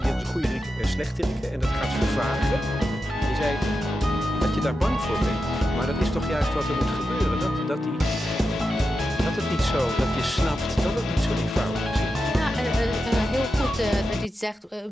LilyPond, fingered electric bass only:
\new Staff \with { instrumentName = "Fingered electric bass" } { \clef bass \time 4/4 \key e \major \tempo 4 = 151 b,,8 b,,8 b,,8 b,,8 fis,8 b,,8 b,,8 b,,8 | cis,8 cis,8 gis,8 cis,8 cis,8 cis,8 a,,8 gis,,8 | gis,,8 gis,,8 gis,,8 gis,,8 dis,8 gis,,8 gis,,8 dis,8 | e,,8 e,,8 b,,8 e,,8 e,,8 e,,8 e,,4 |
b,,8 b,,8 b,,8 b,,8 fis,8 b,,8 r4 | a,,4 a,,8 a,,8 a,,8 cis,8 a,,8 e,8 | e,,4 e,,4 e,,8 e,,8 e,,8 b,,8 | a,,4 a,,8 a,,8 a,,8 cis,8 a,,8 dis,8 |
e,,4 e,,4 e,,8 e,,8 e,,8 b,,8 | }